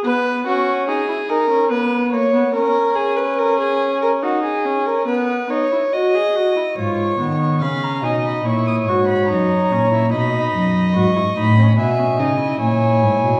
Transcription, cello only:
X:1
M:4/4
L:1/16
Q:1/4=72
K:C#m
V:1 name="Cello" clef=bass
z16 | z16 | G,,2 D,2 C,2 B,,2 ^A,,2 G,,2 F,,2 A,,2 | B,,2 F,,2 G,,2 A,,2 B,,2 C,2 ^A,,2 G,, B,, |]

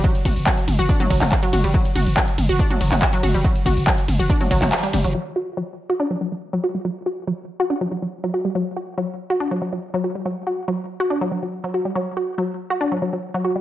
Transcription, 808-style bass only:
X:1
M:4/4
L:1/16
Q:1/4=141
K:D
V:1 name="808-style bass" clef=bass
z2 F,,, F,,, z2 F,,, F,,, z2 F,,, F,,, z2 F,,, F,,, | z2 F,,, F,,, z2 F,,, F,,, z2 F,,, F,,, z2 F,,, F,,, | z2 F,,, F,,, z2 F,,, F,,, z2 F,,, F,,, z2 F,,, F,,, | z16 |
z16 | z16 | z16 | z16 |]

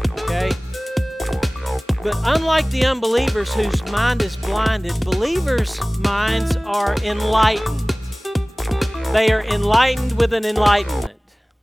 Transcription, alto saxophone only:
X:1
M:4/4
L:1/16
Q:"Swing 16ths" 1/4=130
K:Am
V:1 name="Alto saxophone"
z A z A z2 c6 z4 | z16 | z16 | z6 E4 z6 |
z A z4 z G G z2 G2 E E z | z16 |]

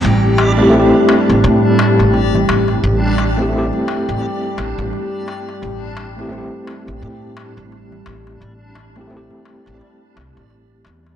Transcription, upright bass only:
X:1
M:4/4
L:1/16
Q:"Swing 16ths" 1/4=86
K:Am
V:1 name="Upright bass" clef=bass
A,,,4- A,,, z2 A,,, A,,3 A,,,3 A,,,2 | A,,,4- A,,, z2 A,,, z2 A,,, A,,, z4 | A,,,4- A,,, z2 A,,, A,,3 A,,,3 A,,,2 | A,,,4- A,,, z2 A,,, z2 C,, A,,,3 E,,2 |]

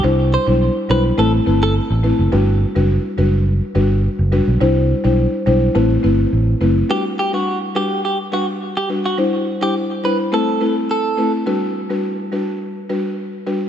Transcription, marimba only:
X:1
M:4/4
L:1/16
Q:1/4=105
K:G
V:1 name="Marimba"
[G,DEc] z2 [G,DEc] z2 [G,DEc] z [A,CEB]2 [A,CEB] z3 [A,CEB] z | [G,DFB] z2 [G,DFB] z2 [G,DFB] z3 [G,DFB] z3 [G,DFB] z | [G,DEc] z2 [G,DEc] z2 [G,DEc] z [A,CEB]2 [A,CEB] z3 [A,CEB] z | [G,DFB] z2 [G,DFB] z2 [G,DFB] z3 [G,DFB] z3 [G,DFB] z |
[G,DEc] z2 [G,DEc] z2 [G,DEc] z [A,CEB]2 [A,CEB] z3 [A,CEB] z | [G,DFB] z2 [G,DFB] z2 [G,DFB] z3 [G,DFB] z3 [G,DFB] z |]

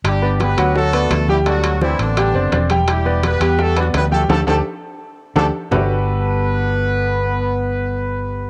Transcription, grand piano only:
X:1
M:4/4
L:1/8
Q:1/4=169
K:G
V:1 name="Grand piano"
z [B,Bd]2 [F,Ff] [F,Ff] [B,Bd]2 [G,Gg] | [G,Ad]2 [Ccd]2 [G,Gg] [Ccd] [Ccd] [G,Gg]- | [G,Gg] [B,Bd]2 [G,Gg] [G,Gg] [B,Bd]2 [G,Gg] | [DGA] [DGA] z4 [DGA] z |
[G,DFGAB]8- | [G,DFGAB]8 |]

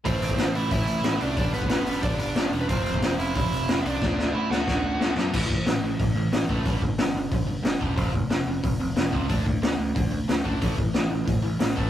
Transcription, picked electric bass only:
X:1
M:4/4
L:1/8
Q:1/4=182
K:Am
V:1 name="Picked electric bass" clef=bass
A,,, A,,, A,,, A,,, A,,, A,,, A,,, C,, | G,,, G,,, G,,, G,,, G,,, G,,, G,,, E,,, | F,,, F,,, F,,, F,,, F,,, F,,, F,,, C,, | D,, D,, D,, D,, D,, D,, D,, ^F,, |
A,,, A,,, A,,, A,,, A,,, A,,, A,,, A,,, | G,,, G,,, G,,, G,,, G,,,2 G,,, E,,, | F,,, F,,, F,,, F,,, F,,, F,,, F,,, ^C,, | D,, D,, D,, D,, D,,2 D,, D,, |
A,,, A,,, A,,, A,,, A,,, A,,, A,,, A,,, |]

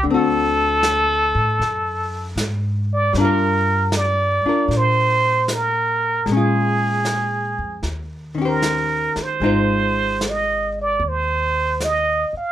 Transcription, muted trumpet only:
X:1
M:4/4
L:1/8
Q:"Swing" 1/4=77
K:Gphr
V:1 name="Muted trumpet"
=A6 z d | B2 d2 c2 B2 | A4 z B2 c- | c2 e d c2 e f |]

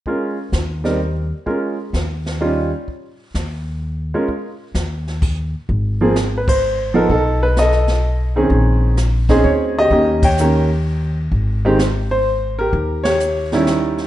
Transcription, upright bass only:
X:1
M:3/4
L:1/8
Q:"Swing" 1/4=128
K:Ab
V:1 name="Upright bass" clef=bass
z2 E,,3 z | z2 E,,3 z | z2 E,,3 z | z2 E,,3 z |
A,,,6 | =B,,,6 | B,,,4 =D,,2 | E,,6 |
A,,,6 | E,,6 |]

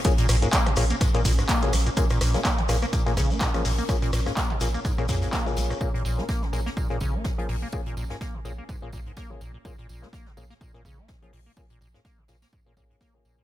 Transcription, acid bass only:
X:1
M:4/4
L:1/16
Q:"Swing 16ths" 1/4=125
K:Bbm
V:1 name="Acid bass" clef=bass
B,, B,, B,, A,, B, B,, B,, B, A,, B,, B,, A,, B, B,, B, B,, | B,, B,, B,, B, B, D, B,, B, B,, B,, D, B, A,, F, B,, B, | B,, B,, B,, A,, B, B,, B,, B, A,, B,, B,, A,, B, B,, B, B,, | B,, B,, B,, B, B, D, B,, B, B,, B,, D, B, A,, F, B,, B, |
B,, B,, B,, A,, B, B,, B,, B, A,, B,, B,, A,, B, B,, B,, B,, | B,, B,, B,, B, B, D, B,, B, B,, B,, D, B, A,, F, B,, B, | B,, B,, B,, A,, B, B,, B,, B, A,, B,, B,, A,, B, B,, B,, B,, |]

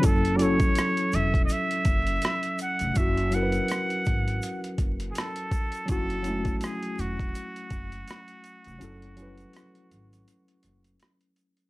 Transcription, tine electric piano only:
X:1
M:4/4
L:1/8
Q:"Swing 16ths" 1/4=82
K:F#m
V:1 name="Tine electric piano"
[F,CEA] [F,CEA]3 z4 | [F,CEF] [F,CE^AB]3 z4 | [F,CEF] [F,A,CE]3 z4 | [F,CEA] [F,CEB]3 z4 |]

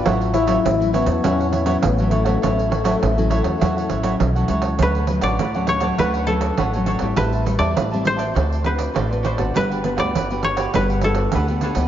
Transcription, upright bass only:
X:1
M:4/4
L:1/16
Q:1/4=101
K:A
V:1 name="Upright bass" clef=bass
A,,,4 A,,,3 E,, E,,4 A,,,4 | A,,,4 A,,,3 E,, E,,2 A,,,2 B,,,2 C,,2 | [K:D] D,,3 A,,, D,,4 D,,4 A,,,3 A,,, | A,,,3 E,, A,,,4 D,,4 A,,,3 ^G,,, |
G,,,3 D,, G,,,4 G,,,4 D,,3 D,, |]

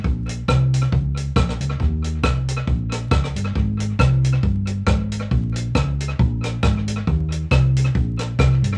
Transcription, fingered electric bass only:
X:1
M:4/4
L:1/8
Q:"Swing" 1/4=136
K:Bbdor
V:1 name="Fingered electric bass" clef=bass
B,,,2 C,,2 D,,2 B,,, D,, | E,,2 C,,2 B,,,2 D,, G,,, | A,,,2 C,,2 G,,,2 A,,,2 | B,,,2 D,,2 B,,,2 A,,,2 |
E,,2 C,,2 B,,,2 C,, G,,, |]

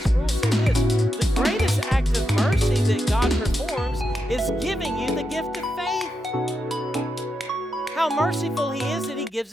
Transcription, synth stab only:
X:1
M:4/4
L:1/16
Q:"Swing 16ths" 1/4=129
K:A
V:1 name="Synth stab"
z6 [B,CEF]4- [B,CEF] [B,CEF] z4 | z6 [B,DFG]4- [B,DFG] [B,DFG] z4 | z6 [F,CEGAB]4- [F,CEGAB] [F,CEGAB] z4 | z6 [B,,C^DFA]4- [B,,CDFA] [B,,CDFA] z4 |
z6 [A,,CEFB]4- [A,,CEFB] [A,,CEFB] z4 |]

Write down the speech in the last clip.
Sproul said this the greatest act of mercy that God performs is giving you the gift of faith. How merciful He is that He gives